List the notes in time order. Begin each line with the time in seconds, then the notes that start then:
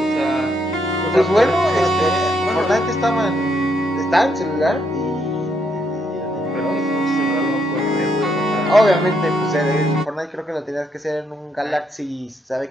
Already playing: F#2 D#3 F#3 G#3 C#4 D#4 A#4
0.72 F4
1.16 F#4
2.94 C#4
6.46 C#4
6.83 G#3
7.12 F#3
7.72 A#4
7.79 C#4 G#4
8.22 F#4
8.67 F4
9.12 F#4
9.55 G#4
9.98 F#4